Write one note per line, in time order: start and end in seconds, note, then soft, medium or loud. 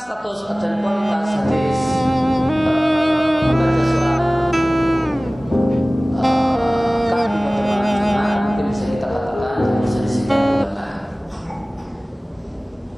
0.48 1.52 G#3 medium
1.42 3.46 F2 soft
1.42 3.43 C3 soft
1.42 3.47 G#3 soft
1.46 3.48 D#4 soft
1.46 3.49 G4 soft
1.50 2.51 C4 medium
2.49 3.55 D#4 medium
3.42 5.47 C2 soft
3.42 5.49 C3 soft
3.47 5.50 A#3 soft
3.47 5.52 E5 soft
3.53 4.20 E4 medium
3.53 5.50 G4 soft
4.19 4.50 F4 medium
4.53 5.32 E4 medium
5.51 9.59 F2 soft
5.51 9.59 C3 soft
5.51 9.58 G#3 soft
5.51 9.59 A#3 soft
5.51 9.60 D#4 soft
5.51 9.59 G4 soft
6.23 6.57 C4 medium
6.56 7.28 A#3 medium
7.27 9.29 G#3 medium
8.08 8.38 G5 soft
8.32 8.67 F5 soft
8.58 9.06 D#5 soft
8.84 9.27 C5 soft
9.10 9.40 A#4 soft
9.34 9.69 G#4 soft
9.58 10.64 G#2 soft
9.58 10.64 B2 soft
9.58 10.64 G#3 soft
9.58 10.64 F#4 soft
9.58 10.64 A#4 soft
10.30 10.64 C#4 medium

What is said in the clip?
status dan kualitas hadis uh, membaca surat uh, kahfi pada malam Jumat mungkin bisa kita katakan diperselisihkan ulama.